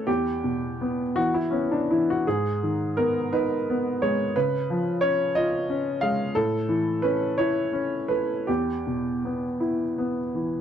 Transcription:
0.07 E2 G4
0.44 B2
0.81 B3
1.16 E3 F#4
1.34 E4
1.50 B3 C#4
1.71 D4
1.91 E3 E4
2.10 F#4
2.27 G#2 G#4
2.63 D#3
2.97 B3 A#4
3.33 D#4 B4
3.70 B3
4.02 G#3 C#5
4.36 C#3 B4
4.70 F3
5.01 C#4 C#5
5.35 F4 D#5
5.69 C#4
6.01 G#3 F5
6.35 A2 A4
6.69 E3
7.02 C#4 B4
7.38 E4 C#5
7.73 C#4
8.08 A3 B4
8.47 E2 G4
8.87 B2
9.25 B3
9.60 E4
9.98 B3
10.35 E3

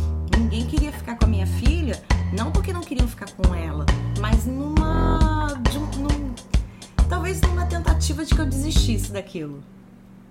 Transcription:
Already playing: D#2
0.33 D#2, kick, cross-stick, closed hi-hat
0.60 closed hi-hat
0.77 D#2, kick, closed hi-hat
1.21 F2, kick, closed hi-hat
1.65 D#2, kick, closed hi-hat
1.93 closed hi-hat
2.10 F2, kick, cross-stick, closed hi-hat
2.37 closed hi-hat
2.55 kick, closed hi-hat
2.82 closed hi-hat
2.99 kick, closed hi-hat
3.27 closed hi-hat
3.44 D#2, kick, closed hi-hat
3.88 A#1, kick, cross-stick, closed hi-hat
4.16 closed hi-hat
4.33 D#2, kick, closed hi-hat
4.77 F1, kick, closed hi-hat
5.21 G1, kick, closed hi-hat
5.49 closed hi-hat
5.65 G#1, kick, cross-stick, closed hi-hat
5.92 closed hi-hat
6.09 kick, cross-stick, closed hi-hat
6.37 closed hi-hat
6.54 kick, closed hi-hat
6.82 closed hi-hat
6.99 D#2, kick, closed hi-hat
7.43 D#2, kick, cross-stick, closed hi-hat
7.70 closed hi-hat
7.87 D#2, kick, closed hi-hat
8.32 F1, kick, closed hi-hat
8.76 G1, kick, closed hi-hat
9.04 closed hi-hat

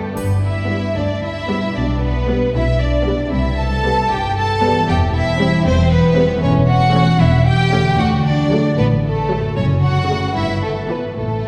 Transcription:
Already playing: A3 B3 A4 D5
0.00 G2 D4
0.08 G4
0.12 B4 D5
0.16 G1 G2 B3, triangle
0.43 E4 E5
0.70 G3 B3
0.96 D2 D4 D5
1.22 E4 E5
1.50 G3 B3
1.58 B2
1.62 D4
1.67 G4
1.71 B4 D5
1.76 B1 B2 D4
2.01 B3 B4
2.28 G3 B3
2.54 B1 B2 E4 E5
2.80 D4 D5
3.06 G3 B3
3.14 C3
3.19 E4
3.23 G4
3.28 B4
3.32 C2 C3 E4 E5
3.58 A4 A5
3.85 G3 B3
4.10 G1 G2 G4 G5
4.36 A4 A5
4.63 G3 B3
4.71 E3
4.75 E4
4.79 G4
4.84 C5
4.88 E1 E2 G4 G5
5.14 E4 E5
5.40 G3 C4
5.65 E1 E2 C4 C5
5.91 B3 B4
6.18 G3 C4
6.26 E3
6.30 E4
6.34 A4
6.39 C#5
6.43 E1 E2 C#4
6.69 F#4 F#5
6.95 A3 C#4
7.20 E1 E2 E4 E5
7.46 G4 G5
7.73 A3 C#4
7.80 D3
7.85 F#4
7.89 A4
7.94 D5
7.98 D2 F#4 F#5
8.25 D4 D5
8.51 F#3 A3
8.77 A1 A2 B3 B4
9.03 A3 A4
9.29 F#3 A3
9.38 F#2
9.42 C#4
9.47 A4
9.51 C#5
9.56 F#1 F#2 C#4 C#5
9.82 F#4 F#5
10.09 C#3 A3
10.18 G2
10.22 B3
10.27 B4
10.31 E5
10.35 G1 G2 E4 E5
10.63 A3 A4
10.90 E3 B3 B4
11.00 A2
11.04 C#4
11.09 A4
11.13 E5
11.17 A1 A2 A3 A4

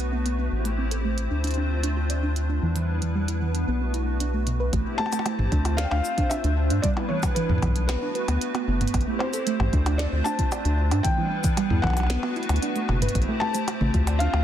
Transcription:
Already playing: B1 A3 B3 D4 F#4 B4
0.12 B3
0.26 B3, closed hi-hat
0.39 B3
0.52 A1 C4 E4 G4 C5
0.65 A3, closed hi-hat
0.78 C4
0.91 A4, closed hi-hat
1.05 A3
1.18 closed hi-hat
1.31 D2 A3 D4 F4
1.44 D4, closed hi-hat
1.47 closed hi-hat
1.51 closed hi-hat
1.54 D4, closed hi-hat
1.83 D4, closed hi-hat
1.97 F4
2.10 D5, closed hi-hat
2.23 D4
2.36 closed hi-hat
2.49 D4
2.62 E2 E3 G3 B3 E4 B4
2.76 E3, closed hi-hat
3.02 E3, closed hi-hat
3.15 G3
3.28 E4, closed hi-hat
3.41 E3
3.55 closed hi-hat
3.68 B1 A3 B3 F#4
3.81 B3
3.94 E4, closed hi-hat
4.20 D4, closed hi-hat
4.34 A3
4.47 B2, closed hi-hat
4.60 B4
4.73 A1 A3 C4 E4 G4 C5, kick, closed hi-hat
4.98 A3 A5, percussion blips
5.06 percussion blips
5.13 A3, closed hi-hat, percussion blips, shaker
5.19 percussion blips
5.26 A3, closed hi-hat, percussion blips
5.39 A1, mid tom
5.52 D2 D4 F4, kick, closed hi-hat
5.65 F4, closed hi-hat, percussion blips
5.77 D5 F5, snare, closed hi-hat
5.84 G5
5.91 D2 D4 F5, percussion blips
6.05 shaker
6.18 D4, kick, closed hi-hat
6.29 D4 E5, closed hi-hat, percussion blips, shaker
6.44 D2 D4, closed hi-hat
6.70 G2 D4, closed hi-hat
6.82 G3 B3 E4 B4 D5, kick, closed hi-hat
6.97 E4, percussion blips
7.09 E3 C#5
7.23 kick, closed hi-hat, percussion blips, shaker
7.35 E3 B4, closed hi-hat
7.49 E2 E3, mid tom
7.58 mid tom
7.62 B1 E3, kick, closed hi-hat, percussion blips
7.67 mid tom
7.76 closed hi-hat
7.87 A3 B3 F#4 B4, snare, closed hi-hat, percussion blips
8.02 D4
8.15 B4, closed hi-hat
8.28 D2 B3, closed hi-hat, percussion blips
8.41 closed hi-hat
8.55 B3, closed hi-hat, percussion blips
8.68 F#1 B3
8.81 B3, closed hi-hat, mid tom
8.88 closed hi-hat
8.94 A1 C4 E4 G4 C5, kick, closed hi-hat, percussion blips
9.01 closed hi-hat
9.07 A3
9.19 C4 C5, percussion blips
9.34 A4, closed hi-hat, shaker
9.47 A3, closed hi-hat
9.60 A1, mid tom, percussion blips
9.73 D2 A3 D4 F4, kick, closed hi-hat
9.86 D4, closed hi-hat, percussion blips
9.98 D4 D5, snare, closed hi-hat
10.12 D2
10.24 D4 A5, percussion blips, shaker
10.39 F4, kick, closed hi-hat
10.52 D5, closed hi-hat, percussion blips, shaker
10.65 D2 D4, closed hi-hat
10.91 G2 D4, closed hi-hat, percussion blips
11.03 E3 G3 B3 D4 E4 B4 G5, kick, closed hi-hat
11.18 E3
11.44 E3, kick, closed hi-hat, shaker
11.57 G3, closed hi-hat, percussion blips
11.70 E2 E4, mid tom
11.82 B1 E3 F#5, kick, percussion blips
11.87 percussion blips
11.90 percussion blips
11.93 closed hi-hat, percussion blips
11.97 percussion blips
12.00 percussion blips
12.03 percussion blips
12.07 A3 B3 F#4, snare, closed hi-hat, percussion blips
12.23 B3, percussion blips
12.36 E4, closed hi-hat
12.43 closed hi-hat
12.49 D2, closed hi-hat, percussion blips
12.56 closed hi-hat
12.62 D4, closed hi-hat
12.76 A3, closed hi-hat
12.89 F#1 B2, percussion blips
13.02 B4, closed hi-hat, mid tom
13.09 closed hi-hat
13.15 A1 C4 E4 G4 C5, kick, closed hi-hat
13.22 closed hi-hat
13.28 A3
13.40 A3 A5, percussion blips
13.55 A3, closed hi-hat, shaker
13.68 closed hi-hat, percussion blips
13.81 A1 A3, mid tom
13.94 D2 D4 F4 C5, kick, closed hi-hat
14.07 D5, closed hi-hat, percussion blips
14.19 D4 F5, closed hi-hat
14.34 D2, percussion blips

